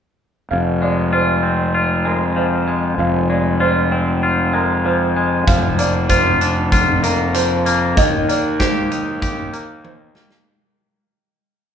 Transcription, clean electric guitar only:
0.51 F2
0.82 G#3
1.13 F4
1.43 C4
1.74 F4
2.05 G#3
2.36 F3
2.68 G#3
2.98 F2
3.30 G#3
3.60 F4
3.92 C4
4.23 F4
4.53 G#3
4.85 F3
5.17 G#3
5.48 F3
5.78 A#3
6.10 F4
6.41 D4
6.72 F4
7.03 A#3
7.35 F3
7.66 A#3
7.98 D#3
8.29 A#3
8.60 G4
8.91 D#4
9.22 G4
9.53 A#3
9.84 D#3
10.15 A#3

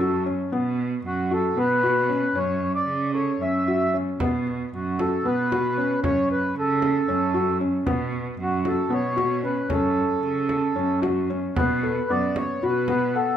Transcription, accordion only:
Already playing: A4
1.06 F#4
1.33 A4
1.59 B4
2.37 C#5
2.75 D5
3.15 C#5
3.42 E5
4.74 F#4
5.00 A4
5.26 B4
6.05 C#5
6.32 B4
6.59 A4
8.42 F#4
8.67 A4
8.94 C#5
9.45 B4
9.72 A4
11.57 B4
12.10 D5
12.37 C#5
12.63 B4
13.16 A4

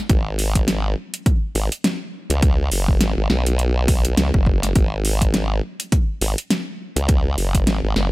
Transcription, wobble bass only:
0.10 G#1
1.55 G#1
2.30 C#2
2.71 F#1
3.01 G#1
3.17 G#1
3.30 B1
4.17 C#2
4.34 F#1
4.76 G#1
6.21 G#1
6.96 C#2
7.38 F#1
7.67 G#1
7.84 G#1
7.96 F#1

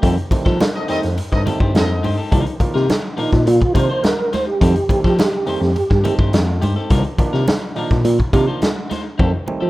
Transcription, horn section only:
0.75 C4 D#4 A4 D#5
0.89 C4 D#4 A4 D#5
1.32 C4 D#4 A4 D#5
1.75 C4 D#4 A4 D#5

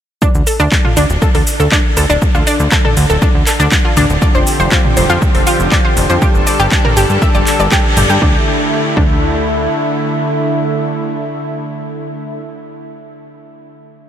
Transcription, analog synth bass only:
0.35 D2
0.60 D2
0.97 D2
1.10 D1
1.35 D2
1.60 D2
1.97 D2
2.10 D1
2.35 D2
2.60 D2
2.97 D2
3.10 D1
3.35 D2
3.60 D2
3.97 D2
4.10 D1
4.35 F1
4.60 F1
4.97 F1
5.10 F2
5.35 F1
5.60 F1
5.97 F1
6.10 F2
6.35 G1
6.60 G1
6.97 G1
7.10 G2
7.35 G1
7.60 G1
7.97 G1
8.10 G2
8.22 D2
8.97 D2

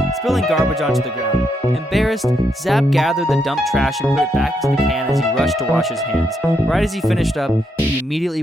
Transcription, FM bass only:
0.29 F#2
0.58 B1
0.88 B2
1.33 B1
1.64 B2
1.94 B1
2.24 B2
2.39 B1
2.69 C#3
3.29 C#3
3.74 C#2
4.04 C#3
4.34 C#2
4.64 C#3
4.78 C#2
5.09 C#3
5.39 E2
5.68 E3
6.14 E2
6.43 E3
6.59 A1
6.73 A1
7.04 A2
7.19 A1
7.49 A2
7.79 D2

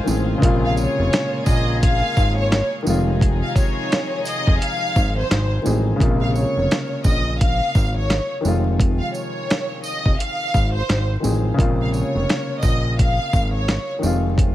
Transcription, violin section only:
0.65 F5
0.78 C#5
1.46 D#5
1.83 F5
2.37 C#5
3.43 F5
3.57 C#5
4.26 D#5
4.61 F5
5.18 C5
6.21 F5
6.36 C#5
7.05 D#5
7.40 F5
7.97 C#5
8.99 F5
9.15 C#5
9.85 D#5
10.20 F5
10.73 C5
11.81 F5
11.95 C#5
12.62 D#5
13.00 F5
13.54 C#5

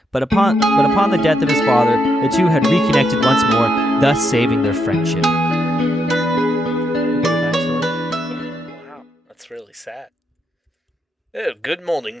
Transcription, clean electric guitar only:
0.32 A3 G#4
0.60 C#4
0.89 E4
1.18 C#4
1.47 D4
1.61 E4
2.05 C#4
2.33 E4
2.62 A3 G#4
2.91 C#4
3.20 E4
3.48 C#4
3.77 E4
4.06 G#4
4.35 C#4
4.64 E4
4.93 E3 G#4
5.22 B3
5.51 D4
5.79 B3
6.08 D4
6.37 G#4
6.66 B3
6.95 D4
7.23 E3 G#4
7.52 B3
7.82 D4
8.10 B3
8.39 D4
8.68 G#4
8.97 B3
9.25 D4

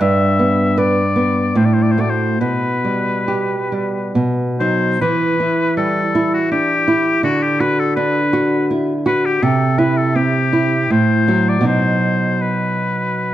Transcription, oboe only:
0.01 E5
0.79 D5
1.57 C5
1.65 D5
1.73 C5
1.82 D5
1.92 C5
2.00 D5
2.10 C5
2.40 B4
4.60 C5
5.01 B4
5.77 A4
6.34 F#4
6.52 G4
7.24 F#4
7.43 G4
7.60 B4
7.79 A4
7.96 B4
9.07 B4
9.25 G4
9.43 A4
9.78 B4
9.97 A4
10.16 G4
10.91 C5
11.49 D5
11.67 C5
12.41 B4

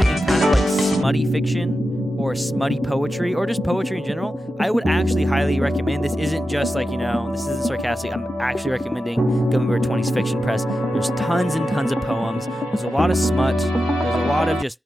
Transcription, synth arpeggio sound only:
1.04 A3
1.18 B3
1.29 C#4
1.55 A3
1.69 B3
1.80 C#4
1.94 D4
2.06 A3
2.20 B3
2.31 C#4
2.45 D4
2.56 A3
2.70 B3
2.82 C#4
2.96 D4
3.07 A3
3.21 B3
3.33 C#4
3.47 D4
3.58 A3
3.72 B3
3.83 C#4
3.97 D4
4.09 A3
4.23 B3
4.34 C#4
4.48 D4
4.60 A3
4.74 B3
4.85 E4
4.99 F#4
5.11 B3
5.25 D4
5.36 E4
5.50 F#4
5.62 B3
5.75 D4
5.87 E4
6.01 F#4
6.12 B3
6.26 D4
6.38 E4
6.51 F#4
6.63 B3
6.77 D4
6.88 E4
7.02 F#4
7.14 B3
7.28 D4
7.39 E4
7.53 F#4
7.65 B3
7.79 D4
7.90 E4
8.04 F#4
8.16 B3
8.30 D4
8.41 D5
8.55 G4
8.66 E4
8.80 D4
8.92 E4
9.06 F#4
9.17 A3
9.31 B3
9.43 C#4
9.57 D4
9.68 A3
9.82 B3
9.93 C#4
10.07 C#4
10.19 A3
10.33 B3
10.44 C#4
10.58 D4
10.70 A3
10.84 B3
10.95 C#4
11.09 C#4
11.20 A3
11.35 B3
11.46 C#4
11.60 D4
11.71 A3
11.85 B3
11.97 C#4
12.11 C#4
12.22 A3
12.36 B3
12.48 C#4
12.62 D4
12.73 A3
12.87 B3
12.99 E4
13.13 E4
13.24 B3
13.38 D4
13.50 E4
13.64 F#4
13.75 B3
13.89 D4
14.01 E4
14.14 E4
14.26 B3
14.40 D4
14.51 E4

